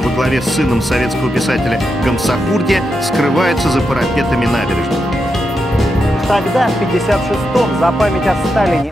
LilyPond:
<<
  \new Staff \with { instrumentName = "Transistor combo organ" } { \time 4/4 \key c \phrygian \tempo 4 = 136 r1 | <g' aes' c''>1 | <des' f' c''>1 | <des' aes' bes'>1 |
<c' ees' bes'>1 | }
  \new Staff \with { instrumentName = "Clean electric guitar" } { \time 4/4 \key c \phrygian <ees' g'>8 <aes' c''>8 <g' bes'>4 <ees' g'>8 <ees' g'>4 <des' f'>8 | <ees' g'>8 <g' bes'>8 <ees' aes'>8 <ees' g'>4 <f' aes'>4 <g' bes'>8 | <f' aes'>8 <aes' c''>8 <f' bes'>4 <f' aes'>8 <f' aes'>4 <des' f'>8 | <f' aes'>8 <g' bes'>8 <f' aes'>8 <ees' g'>4 <f' aes'>4 <g' bes'>8 |
<ees' g'>8 <aes' c''>8 <g' bes'>4 <ees' g'>8 <ees' g'>4 <des' f'>8 | }
  \new Staff \with { instrumentName = "Overdriven electric guitar" } { \time 4/4 \key c \phrygian <c g bes ees'>8. <g bes ees'>4~ <g bes ees'>16 <c g bes ees'>8 <c g bes ees'>8. <g bes ees'>8. | <ees c' ees'>8. <c' ees'>4~ <c' ees'>16 <aes, ees g c' ees'>8 <aes, ees c' ees'>8. <c' ees'>8. | <f aes c' f'>8. <aes c' f'>4~ <aes c' f'>16 <des f aes c' f'>8 <des f aes c' f'>8. <aes c' f'>8. | <f aes des' f'>8. <aes des' f'>4~ <aes des' f'>16 <bes, f aes des' f'>8 <bes, f aes des' f'>8. <aes des' f'>8. |
<ees bes c' g'>8. <bes c' g'>4~ <bes c' g'>16 <c ees bes c' g'>8 <c ees bes c' g'>8. <bes c' g'>8. | }
  \new Staff \with { instrumentName = "Picked electric bass" } { \clef bass \time 4/4 \key c \phrygian c,8 c,8 c,8 c,8 c,8 c,8 c,8 c,8 | aes,,8 aes,,8 aes,,8 aes,,8 aes,,8 aes,,8 aes,,8 aes,,8 | des,8 des,8 des,8 des,8 des,8 des,8 des,8 des,8 | bes,,8 bes,,8 bes,,8 bes,,8 bes,,8 bes,,8 bes,,8 bes,,8 |
c,8 c,8 c,8 c,8 c,8 c,8 c,8 c,8 | }
  \new DrumStaff \with { instrumentName = "Drums" } \drummode { \time 4/4 <hh bd>8 <hh bd>8 <hh sn>8 hh8 <hh bd>8 <hh sn>8 <hh sn>8 <hho bd>8 | <hh bd>8 <hh bd>8 <hh sn>8 hh8 <hh bd>8 hh8 <hh sn>8 hho8 | <hh bd>8 <hh bd>8 <hh sn>8 hh8 <hh bd>8 hh8 <hh sn>8 <hho bd>8 | <hh bd>8 <hh bd>8 <hh sn>8 hh8 <hh bd>8 hh8 <hh sn>8 hho8 |
<hh bd>8 <hh bd>8 <hh sn>8 hh8 <hh bd>8 <hh sn>8 <hh sn>8 <hho bd>8 | }
>>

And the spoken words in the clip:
во главе с сыном советского писателя Гамсахурдия скрываются за парапетами набережной. Тогда, в 56-м, за память о Сталине